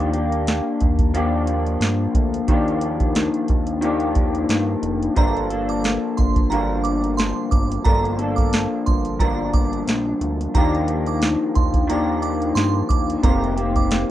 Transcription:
Already playing: analog synth bass D#2, clean electric guitar D#3 F3 A#3 D4 G4
0.00 closed hi-hat
0.13 clean electric guitar A#3 D4 G4, closed hi-hat
0.32 closed hi-hat
0.47 snare, closed hi-hat
0.81 analog synth bass D#2, kick, closed hi-hat
0.99 kick, closed hi-hat
1.14 clean electric guitar F3 A#3 D4 G4, closed hi-hat
1.47 closed hi-hat
1.67 closed hi-hat
1.80 analog synth bass G2, snare, closed hi-hat
2.15 analog synth bass D2, kick, closed hi-hat
2.34 closed hi-hat
2.48 analog synth bass D#2, clean electric guitar D#3 F3 A#3 D4 G4, kick, closed hi-hat
2.68 closed hi-hat
2.81 closed hi-hat
3.00 kick, closed hi-hat
3.15 snare, closed hi-hat
3.34 closed hi-hat
3.48 analog synth bass D#2, kick, closed hi-hat
3.67 closed hi-hat
3.81 clean electric guitar D#3 F3 A#3 D4 G4, closed hi-hat
4.00 closed hi-hat
4.15 kick, closed hi-hat
4.35 closed hi-hat
4.49 analog synth bass G2, snare, closed hi-hat
4.83 analog synth bass F1, closed hi-hat
5.03 closed hi-hat
5.16 analog synth bass G1, clean electric guitar G2 D3 F3 A#3 D4 A4, synth bell A#5, kick, closed hi-hat
5.37 closed hi-hat
5.50 clean electric guitar F3 A#3 D4 A4, closed hi-hat
5.69 synth bell D6, closed hi-hat
5.84 snare, closed hi-hat
6.17 analog synth bass G1, synth bell C6, kick, closed hi-hat
6.36 kick, closed hi-hat
6.50 clean electric guitar G2 D3 F3 A#3 D4, synth bell A#5, closed hi-hat
6.84 synth bell D6, closed hi-hat
7.04 closed hi-hat
7.17 synth bell C6, snare, closed hi-hat
7.51 analog synth bass G1, synth bell D6, kick, closed hi-hat
7.72 closed hi-hat
7.84 analog synth bass G1, clean electric guitar G2 D3 F3 A#3 D4 A4, synth bell A#5, kick, closed hi-hat
8.05 closed hi-hat
8.19 clean electric guitar F3 A#3 D4 A4, closed hi-hat
8.36 synth bell D6, kick, closed hi-hat
8.53 snare, closed hi-hat
8.86 analog synth bass G1, synth bell C6, kick, closed hi-hat
9.05 closed hi-hat
9.19 clean electric guitar G2 D3 F3 A#3 D4, synth bell A#5, kick, closed hi-hat
9.54 synth bell D6, kick, closed hi-hat
9.73 closed hi-hat
9.87 analog synth bass A#1, snare, closed hi-hat
10.21 analog synth bass D2, closed hi-hat
10.41 closed hi-hat
10.54 analog synth bass D#2, clean electric guitar D#3 F3 A#3 D4 G4, synth bell A#5, kick, closed hi-hat
10.75 closed hi-hat
10.88 closed hi-hat
11.06 synth bell D6, closed hi-hat
11.22 snare, closed hi-hat
11.55 analog synth bass D#2, synth bell C6, kick, closed hi-hat
11.74 kick, closed hi-hat
11.87 clean electric guitar D#3 F3 A#3 D4 G4, synth bell A#5, closed hi-hat
12.22 synth bell D6, closed hi-hat
12.42 closed hi-hat
12.55 analog synth bass G2, synth bell C6, snare, closed hi-hat
12.89 analog synth bass D#2, synth bell D6, kick, closed hi-hat
13.10 closed hi-hat
13.23 analog synth bass F1, clean electric guitar F2 C3 D#3 A#3 C4 G4, synth bell A#5, kick, closed hi-hat
13.44 closed hi-hat
13.56 clean electric guitar D#3 A#3 C4 G4, closed hi-hat
13.76 synth bell D6, kick, closed hi-hat
13.91 snare, closed hi-hat

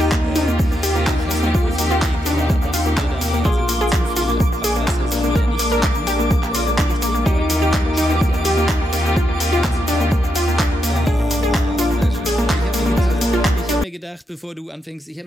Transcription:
Already playing: analog synth bass D#2, string section D#3 C4 F4 G4, clean electric guitar D#4, synth texture D6
0.00 synth pluck G4, shaker
0.12 synth pluck A#3, kick, clap, shaker
0.24 synth pluck A#3
0.35 synth pluck D#4, open hi-hat, shaker
0.48 synth pluck A#3, shaker
0.59 synth pluck A#3, kick, shaker
0.71 synth pluck A#3, shaker
0.83 synth pluck G4, open hi-hat, shaker
0.95 synth pluck A#3, shaker
1.07 synth pluck D#4, kick, clap, shaker
1.19 synth pluck A#3
1.30 synth pluck A#3, open hi-hat, shaker
1.43 synth pluck A#3, shaker
1.55 string section D#4, synth pluck F4, kick, shaker
1.67 synth pluck A#3
1.78 synth pluck A#3, open hi-hat, shaker
1.91 synth pluck F4, shaker
2.02 synth pluck A#3, kick, clap, shaker
2.14 synth pluck A#3
2.26 synth pluck D4, open hi-hat, shaker
2.38 synth pluck A#3, shaker
2.49 synth pluck A#3, kick, shaker
2.62 synth pluck A#3, shaker
2.73 synth pluck F4, open hi-hat, shaker
2.85 synth pluck A#3, shaker
2.97 synth pluck D4, kick, clap, shaker
3.10 synth pluck A#3
3.21 synth pluck A#3, open hi-hat, shaker
3.33 synth pluck A#3, shaker
3.45 analog synth bass A#1, string section G#3 A#3 D4, clean electric guitar F4, synth pluck G#4, kick, shaker
3.57 synth pluck A#3
3.69 synth pluck A#3, open hi-hat, shaker
3.81 synth pluck G#4, shaker
3.93 synth pluck A#3, kick, clap, shaker
4.05 synth pluck A#3
4.16 synth pluck F4, open hi-hat, shaker
4.29 synth pluck A#3, shaker
4.40 synth pluck A#3, kick, shaker
4.52 synth pluck A#3, shaker
4.64 synth pluck G#4, open hi-hat, shaker
4.75 synth pluck A#3, shaker
4.87 synth pluck F4, kick, clap, shaker
5.00 synth pluck A#3
5.11 synth pluck A#3, open hi-hat, shaker
5.23 synth pluck A#3, shaker
5.36 synth pluck A#4, kick, shaker
5.48 synth pluck A#3
5.59 synth pluck A#3, open hi-hat, shaker
5.72 synth pluck A#4, shaker
5.83 synth pluck A#3, kick, clap, shaker
5.95 synth pluck A#3, shaker
6.07 synth pluck G4, open hi-hat, shaker
6.19 synth pluck A#3, shaker
6.31 synth pluck A#3, kick, shaker
6.43 synth pluck A#3, clap, shaker
6.54 synth pluck F4, open hi-hat, shaker
6.67 synth pluck A#3, shaker
6.78 synth pluck D4, kick, clap, shaker
6.90 synth pluck A#3, shaker
7.02 synth pluck A#3, open hi-hat, shaker
7.14 synth pluck A#3, shaker
7.26 analog synth bass D#2, string section D#3 C4 F4 G4, clean electric guitar D#4, synth pluck G4, kick, shaker
7.38 synth pluck A#3
7.50 synth pluck A#3, open hi-hat, shaker
7.62 synth pluck G4, shaker
7.74 synth pluck A#3, kick, clap, shaker
7.86 synth pluck A#3
7.97 synth pluck D#4, open hi-hat, shaker
8.10 synth pluck A#3, shaker
8.21 synth pluck A#3, kick, shaker
8.33 synth pluck A#3, shaker
8.45 synth pluck G4, open hi-hat, shaker
8.57 synth pluck A#3, shaker
8.68 synth pluck D#4, kick, clap, shaker
8.81 synth pluck A#3
8.93 synth pluck A#3, open hi-hat, shaker
9.05 synth pluck A#3, shaker
9.16 synth pluck F4, kick, shaker
9.29 synth pluck A#3
9.40 synth pluck A#3, open hi-hat, shaker
9.53 synth pluck F4, shaker
9.64 synth pluck A#3, kick, clap, shaker
9.76 synth pluck A#3
9.88 synth pluck D4, open hi-hat, shaker
10.00 synth pluck A#3, shaker
10.12 synth pluck A#3, kick, shaker
10.24 synth pluck A#3, shaker
10.35 synth pluck F4, open hi-hat, shaker
10.48 synth pluck A#3, shaker
10.59 synth pluck D4, kick, clap, shaker
10.72 synth pluck A#3
10.83 synth pluck A#3, open hi-hat, shaker
10.95 synth pluck A#3, shaker
11.07 analog synth bass A#1, string section G#3 A#3 D4, clean electric guitar D4, synth pluck G#4, kick, shaker
11.19 synth pluck A#3
11.31 synth pluck A#3, open hi-hat, shaker
11.43 synth pluck G#4, shaker
11.55 synth pluck A#3, kick, clap, shaker
11.67 synth pluck A#3
11.78 synth pluck F4, open hi-hat, shaker
11.91 synth pluck A#3, shaker
12.02 synth pluck A#3, kick, shaker
12.14 synth pluck A#3, shaker
12.26 synth pluck G#4, open hi-hat, shaker
12.38 synth pluck A#3, shaker
12.50 synth pluck F4, kick, clap, shaker
12.62 synth pluck A#3
12.73 synth pluck A#3, open hi-hat, shaker
12.86 synth pluck A#3, shaker
12.97 synth pluck F4, kick, shaker
13.10 synth pluck A#3, shaker
13.21 synth pluck A#3, open hi-hat, shaker
13.33 synth pluck F4, shaker
13.45 synth pluck A#3, kick, clap, shaker
13.57 synth pluck A#3, shaker
13.69 synth pluck D4, open hi-hat, shaker

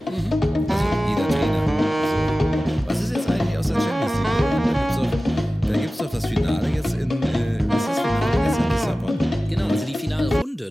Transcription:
0.07 qanun F4
0.17 fingered electric bass G#1, closed hi-hat
0.31 qanun D#4, closed hi-hat
0.42 fingered electric bass D#2, qanun G#4, kick, closed hi-hat
0.55 qanun D#4
0.67 fingered electric bass D#2, baritone saxophone G#3, snare, closed hi-hat
0.80 kick, closed hi-hat
0.92 fingered electric bass A#1, qanun F4, closed hi-hat
1.17 baritone saxophone D#3, qanun C#4, closed hi-hat
1.28 fingered electric bass D#2, baritone saxophone C#3, qanun C#4, snare, closed hi-hat
1.42 fingered electric bass G#1, baritone saxophone D#3, qanun F4, snare, closed hi-hat
1.66 fingered electric bass G#2, baritone saxophone D#3, kick, closed hi-hat
1.79 qanun D#4, snare, closed hi-hat
1.92 closed hi-hat
2.03 qanun F4
2.15 fingered electric bass G#1, closed hi-hat
2.28 qanun F#4
2.40 fingered electric bass D#2, qanun G#4, kick, closed hi-hat
2.53 qanun D#4, snare
2.65 fingered electric bass D#2, snare, closed hi-hat
2.78 kick, closed hi-hat
2.90 fingered electric bass A#1, qanun F4, snare, closed hi-hat
3.15 qanun C#4, snare, closed hi-hat
3.27 fingered electric bass A#1, qanun C#4, snare, closed hi-hat
3.40 fingered electric bass G#1, qanun F4, snare, closed hi-hat
3.65 fingered electric bass G#2, kick, snare, closed hi-hat
3.75 baritone saxophone A#3, qanun D#4, snare
3.89 baritone saxophone C#4, closed hi-hat
4.02 qanun F4
4.07 baritone saxophone A#3
4.14 fingered electric bass G#1, closed hi-hat
4.24 baritone saxophone A#3, qanun F#4, closed hi-hat
4.39 fingered electric bass D#2, baritone saxophone C#4, qanun G#4, kick, closed hi-hat
4.51 qanun D#4
4.59 baritone saxophone A#3
4.64 fingered electric bass D#2, snare, closed hi-hat
4.74 baritone saxophone C#4, kick, closed hi-hat
4.89 fingered electric bass A#1, closed hi-hat
5.02 snare
5.12 qanun A#3, kick, open hi-hat
5.25 fingered electric bass D#2, qanun C#4, snare, closed hi-hat
5.37 fingered electric bass G#1, qanun F4, closed hi-hat
5.62 fingered electric bass G#2, kick, snare, closed hi-hat
5.74 qanun D#4, snare, closed hi-hat
5.87 closed hi-hat
5.99 qanun F4
6.12 fingered electric bass G#1, closed hi-hat
6.24 qanun F#4
6.36 fingered electric bass D#2, qanun G#4, kick, closed hi-hat
6.48 qanun D#4
6.61 fingered electric bass D#2, snare, closed hi-hat
6.73 kick, closed hi-hat
6.84 fingered electric bass A#1, qanun F4, closed hi-hat
7.10 qanun C#4, closed hi-hat
7.22 fingered electric bass D#2, qanun C#4, snare, closed hi-hat
7.34 fingered electric bass G#1, qanun F4, closed hi-hat
7.60 fingered electric bass G#2, kick, closed hi-hat
7.70 baritone saxophone A#3, qanun D#4, snare
7.84 baritone saxophone C#4, closed hi-hat
7.97 qanun F4
8.04 baritone saxophone A#3
8.09 fingered electric bass G#1, closed hi-hat
8.21 baritone saxophone A#3, qanun F#4, closed hi-hat
8.33 fingered electric bass D#2, qanun G#4, kick, closed hi-hat
8.37 baritone saxophone C#4
8.46 qanun D#4
8.53 baritone saxophone A#3
8.58 fingered electric bass D#2, snare, closed hi-hat
8.70 baritone saxophone A#3, kick, closed hi-hat
8.83 fingered electric bass A#1, qanun F4, closed hi-hat
9.08 qanun C#4, closed hi-hat
9.20 fingered electric bass D#2, qanun C#4, snare, closed hi-hat
9.32 fingered electric bass G#1, qanun F4, closed hi-hat
9.57 fingered electric bass G#2, kick, snare, closed hi-hat
9.69 qanun D#4, snare, closed hi-hat
9.82 closed hi-hat
9.94 qanun F4
10.06 fingered electric bass G#1, closed hi-hat
10.19 qanun D#4
10.31 fingered electric bass D#2, baritone saxophone C#4, qanun G#4, kick, snare, closed hi-hat

